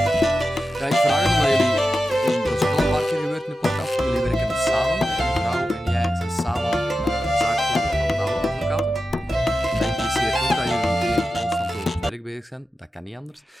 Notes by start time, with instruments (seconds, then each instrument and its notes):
0.06 cuban tres B4, violin section B4, violin E5, high bongo
0.14 upright bass E1
0.22 cuban tres D4, high bongo, short guiro
0.39 cuban tres G4, violin section B4, violin D5, high bongo, short guiro
0.57 high bongo, long guiro
0.75 cuban tres B4
0.91 cuban tres D5, violin section D5, violin F5, high bongo, low bongo, short guiro
1.08 upright bass G1, violin section E5, violin G5, high bongo, short guiro
1.25 upright bass A1, cuban tres C4, high bongo, long guiro
1.43 violin section C5, violin E5, high bongo
1.50 upright bass G1
1.60 cuban tres E4, high bongo, short guiro
1.77 violin section A4, violin D5, high bongo, short guiro
1.94 cuban tres A4, high bongo, long guiro
2.11 violin section A4, cuban tres C5, violin C5
2.28 high bongo, low bongo, short guiro
2.45 upright bass D2, violin section G4, cuban tres G4, violin B4, high bongo, short guiro
2.61 upright bass G1, cuban tres D4 G4 B4, low bongo, long guiro
2.78 upright bass G1, cuban tres D4 G4 B4, low bongo, long guiro
3.64 upright bass G1, cuban tres D4 G4 B4, low bongo, long guiro
3.82 violin section G4, violin C5
3.98 upright bass C2, cuban tres E4, high bongo
4.16 cuban tres C5, high bongo
4.24 upright bass A1
4.33 violin section C5, violin E5, high bongo
4.49 upright bass C2, violin section C5, cuban tres E5, violin E5, high bongo
4.67 cuban tres G4, high bongo
4.84 cuban tres C5
5.01 violin section E5, violin G5, high bongo, low bongo
5.09 upright bass C2
5.18 upright bass C2, cuban tres A4, violin section C5, violin F5, high bongo
5.35 upright bass F2, high bongo
5.53 cuban tres F4, high bongo
5.61 upright bass D2
5.70 cuban tres A4, high bongo
5.87 upright bass F2, cuban tres F5, high bongo
6.04 high bongo
6.21 cuban tres A4
6.39 high bongo, low bongo
6.47 upright bass F2
6.55 upright bass F2, violin section A4, violin D5, cuban tres F5, high bongo
6.73 upright bass D2, cuban tres F4, high bongo
6.90 cuban tres C5, high bongo
6.99 upright bass C2
7.06 violin section D5, violin F5, high bongo
7.23 upright bass D2, violin section D5, cuban tres F5, violin F5, high bongo
7.41 cuban tres A4, high bongo
7.58 cuban tres C5, violin section E5, violin G5
7.75 violin section D5, violin F5, high bongo, low bongo
7.84 upright bass D2
7.91 upright bass D2, cuban tres G4, violin section B4, violin E5, high bongo
8.09 upright bass G1, high bongo
8.27 cuban tres D4, high bongo
8.36 upright bass E1
8.44 cuban tres G4, high bongo
8.61 upright bass G1, cuban tres D5, high bongo
8.79 high bongo
8.96 cuban tres G4
9.13 high bongo, low bongo
9.21 upright bass G1
9.29 upright bass B1, violin section C5, cuban tres E5, violin E5, high bongo
9.47 upright bass C2, cuban tres E4, high bongo, long guiro
9.64 cuban tres C5, high bongo
9.72 upright bass A1
9.81 violin section E5, violin G5, high bongo, short guiro
9.98 upright bass C2, cuban tres E5, violin section E5, violin G5, high bongo, short guiro
10.15 cuban tres G4, high bongo, long guiro
10.33 cuban tres C5, violin section F5, violin A5
10.50 violin section E5, violin G5, high bongo, low bongo, short guiro
10.58 upright bass C2
10.66 upright bass E2, cuban tres A4, high bongo, short guiro
10.70 violin section D5, violin F5
10.83 upright bass F2, high bongo, long guiro
11.01 cuban tres F4, high bongo
11.09 upright bass D2
11.18 cuban tres A4, high bongo, short guiro
11.34 upright bass F2, cuban tres F5, high bongo, short guiro
11.52 high bongo, long guiro
11.69 cuban tres A4
11.86 high bongo, low bongo, short guiro
11.95 upright bass F2
12.03 upright bass D2, violin section B4, violin D5, cuban tres F5, high bongo, short guiro